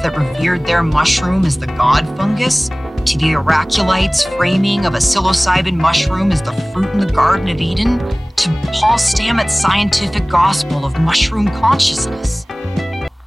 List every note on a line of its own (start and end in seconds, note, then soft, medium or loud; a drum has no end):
0.08 0.17 D5 medium
0.13 0.32 E3 medium
0.13 0.31 A3 medium
0.13 0.31 C4 medium
0.13 0.66 E4 medium
0.13 0.31 F#4 medium
0.13 0.66 F#4 medium
0.13 0.66 D5 medium
0.13 muted fingered electric bass stroke soft
0.13 ride medium
0.21 0.32 C5 medium
0.31 0.64 C3 medium
0.31 0.43 D5 medium
0.40 0.89 A3 medium
0.40 0.89 C4 medium
0.40 0.89 E4 medium
0.40 0.90 F#4 medium
0.40 snare loud
0.40 ride medium
0.46 1.43 A4 medium
0.65 0.91 A1 medium
0.65 0.83 E3 medium
0.65 0.83 A3 medium
0.65 0.82 C4 medium
0.65 0.82 F#4 medium
0.65 ride medium
0.92 1.77 A3 medium
0.92 1.77 C4 medium
0.92 1.78 E4 medium
0.92 1.78 F#4 loud
0.92 kick medium
0.92 ride medium
1.08 1.41 C2 medium
1.17 1.35 E3 medium
1.17 1.35 A3 medium
1.17 1.34 C4 medium
1.17 1.34 F#4 medium
1.17 ride medium
1.43 1.84 D2 medium
1.43 snare loud
1.43 ride medium
1.68 1.86 E3 medium
1.68 1.86 A3 medium
1.68 1.86 C4 medium
1.68 1.85 F#4 medium
1.68 ride medium
1.82 2.17 D3 medium
1.82 1.93 A3 loud
1.82 1.93 C4 medium
1.82 1.94 E4 medium
1.82 1.94 F#4 loud
1.94 2.80 A3 medium
1.94 2.80 C4 medium
1.94 2.09 E4 medium
1.94 2.80 E4 medium
1.94 2.09 F#4 medium
1.94 2.81 F#4 medium
1.94 2.09 C5 medium
1.94 kick loud
1.94 ride medium
2.19 2.57 D3 medium
2.19 2.38 E3 medium
2.19 2.37 A3 medium
2.19 2.37 C4 medium
2.19 2.71 E4 medium
2.19 2.72 F#4 medium
2.19 2.37 F#4 medium
2.19 2.72 C5 loud
2.19 ride medium
2.46 snare loud
2.46 ride medium
2.61 2.84 C2 medium
2.71 2.89 E3 medium
2.71 2.89 A3 medium
2.71 2.88 C4 medium
2.71 2.88 F#4 medium
2.71 ride medium
2.84 3.20 A3 loud
2.84 3.21 C4 medium
2.84 3.21 E4 medium
2.84 3.21 F#4 loud
2.98 3.34 C2 loud
2.98 kick medium
2.98 ride medium
3.23 3.40 E3 medium
3.23 3.47 A3 medium
3.23 3.40 A3 medium
3.23 3.47 C4 medium
3.23 3.40 C4 medium
3.23 3.48 E4 medium
3.23 3.40 F#4 medium
3.23 3.48 F#4 medium
3.23 ride medium
3.37 3.61 F#2 medium
3.48 3.72 A3 medium
3.48 3.73 C4 medium
3.48 3.74 E4 medium
3.48 3.74 F#4 medium
3.48 snare loud
3.48 ride medium
3.74 3.88 C2 medium
3.74 3.92 E3 medium
3.74 3.87 A3 medium
3.74 3.92 A3 medium
3.74 3.87 C4 medium
3.74 3.92 C4 medium
3.74 3.88 E4 medium
3.74 3.88 F#4 medium
3.74 3.91 F#4 medium
3.74 ride medium
3.80 3.91 E5 loud
3.88 4.00 A3 medium
3.88 4.00 C4 medium
3.88 4.01 E4 medium
3.88 4.01 F#4 medium
3.93 4.02 A5 medium
3.99 4.14 D2 loud
3.99 4.14 D4 medium
3.99 4.15 F4 medium
3.99 4.15 C5 medium
3.99 4.16 E5 medium
3.99 kick loud
3.99 ride medium
4.19 4.28 D5 medium
4.25 4.43 F3 medium
4.25 4.43 A3 medium
4.25 4.43 C4 medium
4.25 4.77 D4 medium
4.25 4.42 F4 medium
4.25 4.77 C5 medium
4.25 muted fingered electric bass stroke soft
4.25 ride medium
4.31 4.43 C5 medium
4.42 4.75 C3 medium
4.46 4.54 D5 loud
4.51 5.00 A3 medium
4.51 5.01 C4 medium
4.51 5.01 F4 medium
4.51 5.01 E5 medium
4.51 snare loud
4.51 ride medium
4.57 5.54 F4 loud
4.77 5.02 A1 medium
4.77 4.95 F3 medium
4.77 4.95 A3 medium
4.77 4.95 C4 medium
4.77 4.94 F4 medium
4.77 ride medium
5.03 5.89 A3 medium
5.03 5.89 C4 medium
5.03 5.89 F4 medium
5.03 5.89 E5 medium
5.03 kick medium
5.03 ride medium
5.19 5.52 C2 medium
5.29 5.46 F3 medium
5.29 5.46 A3 medium
5.29 5.46 C4 medium
5.29 5.45 F4 medium
5.29 ride medium
5.55 5.96 D2 medium
5.55 snare loud
5.55 ride medium
5.80 5.98 F3 medium
5.80 5.97 A3 medium
5.80 5.97 C4 medium
5.80 5.97 F4 medium
5.80 ride medium
5.87 5.98 E5 medium
5.94 6.06 D3 medium
5.94 6.05 A3 medium
5.94 6.05 C4 medium
5.94 6.06 E4 medium
5.94 6.06 G4 medium
6.01 6.48 C#5 loud
6.05 6.30 A1 loud
6.05 6.91 G3 medium
6.05 6.92 B3 medium
6.05 6.92 C#4 medium
6.05 6.21 C#4 medium
6.05 6.92 E4 medium
6.05 6.21 G4 medium
6.05 6.21 B4 medium
6.05 kick loud
6.05 ride medium
6.32 6.69 A2 medium
6.32 6.50 E3 medium
6.32 6.49 B3 medium
6.32 6.49 C#4 medium
6.32 6.84 C#4 medium
6.32 6.49 G4 medium
6.32 6.84 G4 medium
6.32 6.84 A4 medium
6.32 kick medium
6.32 ride medium
6.51 6.74 E5 medium
6.57 snare loud
6.57 ride medium
6.73 6.96 G1 medium
6.73 6.99 B4 medium
6.83 7.01 E3 medium
6.83 7.01 B3 medium
6.83 7.00 C#4 medium
6.83 7.00 G4 medium
6.83 ride medium
6.97 7.32 G3 medium
6.97 7.33 B3 medium
6.97 7.33 C#4 medium
6.97 7.33 E4 medium
7.02 7.11 B4 medium
7.09 7.33 G1 loud
7.09 kick medium
7.09 ride medium
7.13 8.11 A4 loud
7.34 7.59 G1 medium
7.34 7.52 E3 medium
7.34 7.58 G3 medium
7.34 7.59 B3 medium
7.34 7.52 B3 medium
7.34 7.51 C#4 medium
7.34 7.59 C#4 medium
7.34 7.60 E4 medium
7.34 7.51 G4 medium
7.34 ride medium
7.59 7.84 F#1 medium
7.59 7.84 G3 medium
7.59 7.84 B3 medium
7.59 7.85 C#4 medium
7.59 7.85 F#4 medium
7.59 high tom medium
7.75 kick medium
7.85 8.09 E1 medium
7.85 8.03 E3 medium
7.85 7.98 G3 medium
7.85 7.98 B3 medium
7.85 8.03 B3 medium
7.85 7.98 C#4 medium
7.85 8.03 C#4 medium
7.85 8.00 E4 loud
7.85 8.03 G4 medium
7.85 kick medium
7.99 8.11 G3 medium
7.99 8.11 B3 medium
7.99 8.12 C#4 medium
7.99 8.12 G4 loud
7.99 floor tom loud
8.11 8.25 E1 loud
8.11 8.26 D4 medium
8.11 8.27 F#4 medium
8.11 8.27 G#4 loud
8.11 kick loud
8.11 ride medium
8.37 8.55 F#3 medium
8.37 8.55 B3 medium
8.37 8.90 D4 loud
8.37 8.55 D4 medium
8.37 8.90 F#4 medium
8.37 8.54 G#4 medium
8.37 8.90 G#4 loud
8.37 muted fingered electric bass stroke soft
8.37 ride medium
8.53 8.86 C#2 medium
8.63 9.12 G#3 medium
8.63 9.12 B3 medium
8.63 9.12 D4 medium
8.63 9.13 F#4 medium
8.63 snare loud
8.63 ride medium
8.68 8.80 E5 medium
8.81 8.91 G5 medium
8.89 9.13 B1 medium
8.89 9.07 F#3 medium
8.89 9.07 B3 medium
8.89 9.06 D4 medium
8.89 9.06 G#4 medium
8.89 ride medium
8.94 9.06 E5 loud
9.08 9.17 G5 medium
9.13 10.00 G#3 medium
9.13 10.00 B3 medium
9.13 10.00 D4 medium
9.13 10.00 F#4 loud
9.13 kick medium
9.13 ride medium
9.19 9.31 E5 medium
9.30 9.63 D2 medium
9.35 9.43 G5 medium
9.41 9.58 F#3 medium
9.41 9.58 B3 medium
9.41 9.58 D4 medium
9.41 9.57 G#4 medium
9.41 9.56 E5 medium
9.41 ride medium
9.60 9.69 G5 medium
9.67 10.08 E1 loud
9.67 11.19 E5 loud
9.67 snare loud
9.67 ride medium
9.92 10.10 F#3 medium
9.92 10.09 B3 medium
9.92 10.09 D4 medium
9.92 10.09 G#4 medium
9.92 ride medium
10.06 10.18 C#2 medium
10.06 10.17 G#3 medium
10.06 10.17 B3 medium
10.06 10.17 D4 medium
10.06 10.17 F#4 medium
10.17 10.42 D2 loud
10.17 11.03 A3 medium
10.17 11.04 C4 medium
10.17 10.32 E4 medium
10.17 11.04 E4 medium
10.17 10.32 F#4 medium
10.17 11.04 F#4 medium
10.17 10.33 C5 medium
10.17 kick loud
10.17 ride medium
10.43 10.81 D3 loud
10.43 10.61 E3 medium
10.43 10.61 A3 medium
10.43 10.61 C4 medium
10.43 10.95 E4 loud
10.43 10.95 F#4 medium
10.43 10.60 F#4 medium
10.43 10.95 C5 loud
10.43 ride medium
10.70 snare loud
10.70 ride medium
10.85 11.08 C2 medium
10.95 11.12 E3 medium
10.95 11.12 A3 medium
10.95 11.12 C4 medium
10.95 11.12 F#4 medium
10.95 ride medium
11.09 11.44 A3 loud
11.09 11.44 C4 medium
11.09 11.45 E4 medium
11.09 11.45 A4 loud
11.21 11.58 C2 loud
11.21 kick medium
11.21 ride medium
11.45 11.64 E3 medium
11.45 11.70 A3 medium
11.45 11.64 A3 medium
11.45 11.70 C4 medium
11.45 11.64 C4 medium
11.45 11.71 E4 medium
11.45 11.63 F#4 medium
11.45 11.71 A4 loud
11.45 ride medium
11.62 11.85 F#2 medium
11.71 11.96 A3 medium
11.71 11.96 C4 medium
11.71 11.97 E4 medium
11.71 11.97 F#4 loud
11.71 snare loud
11.71 ride medium
11.97 12.12 B1 medium
11.97 12.15 E3 medium
11.97 12.10 A3 medium
11.97 12.15 A3 medium
11.97 12.10 C4 medium
11.97 12.15 C4 medium
11.97 12.12 E4 medium
11.97 12.15 F#4 medium
11.97 12.12 F#4 loud
11.97 ride medium
12.11 12.23 A3 medium
12.11 12.23 C4 medium
12.11 12.24 E4 medium
12.11 12.24 A4 loud
12.24 12.38 A1 loud
12.24 12.38 C#4 medium
12.24 12.38 G4 medium
12.24 12.39 B4 loud
12.24 kick loud
12.24 ride medium
12.49 12.67 E3 medium
12.49 12.67 B3 medium
12.49 13.01 C#4 loud
12.49 12.67 C#4 medium
12.49 12.66 G4 medium
12.49 13.01 G4 loud
12.49 13.01 B4 loud
12.49 muted fingered electric bass stroke soft
12.49 ride medium
12.64 12.98 F#2 medium
12.74 13.08 B3 medium
12.74 13.08 C#4 medium
12.74 13.08 E4 medium
12.74 13.08 G4 loud
12.74 snare loud
12.74 ride medium
12.79 12.91 E5 medium
12.93 13.03 G5 medium
13.01 13.08 C#2 loud
13.01 13.08 E3 medium
13.01 13.08 B3 medium
13.01 13.08 C#4 medium
13.01 13.08 G4 medium
13.01 13.08 E5 medium
13.01 ride medium